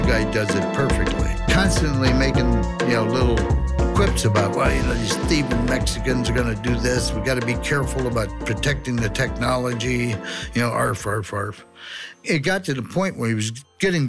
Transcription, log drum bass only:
X:1
M:4/4
L:1/16
Q:"Swing 16ths" 1/4=104
K:F
V:1 name="Log drum bass" clef=bass
F,,,3 z3 F,,,2 F,,,3 G,,, z2 A,,,2 | B,,,3 z3 C,,2 C,,3 B,,,2 z3 | F,,,3 z3 F,,,2 G,,,3 A,,, z2 A,,,2 | B,,,3 z3 B,,,2 A,,,3 G,,,2 z F,,,2 |
z16 | z16 |]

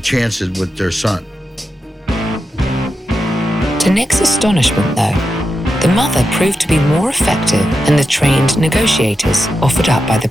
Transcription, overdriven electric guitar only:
X:1
M:4/4
L:1/8
Q:1/4=117
K:Am
V:1 name="Overdriven electric guitar" clef=bass
z8 | [A,,E,A,] z [C,G,C] z [A,,E,A,]2 [D,A,D] z | [G,DG] [A,,E,] [D,A,D] z [A,,E,A,] [A,,E,] [C,G,C]2 | [A,,E,A,] z [C,G,C] z [A,,E,A,]2 [D,A,D] z |
[G,DG] [A,,E,] [D,A,D] z [A,,E,A,] [A,,E,] [C,G,C]2 |]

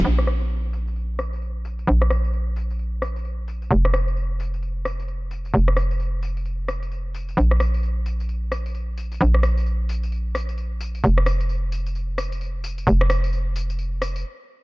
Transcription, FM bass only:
X:1
M:4/4
L:1/8
Q:"Swing 16ths" 1/4=131
K:Bblyd
V:1 name="FM bass" clef=bass
B,,,8 | B,,,8 | F,,,8 | F,,,8 |
B,,,8 | B,,,8 | F,,,8 | F,,,6 z2 |]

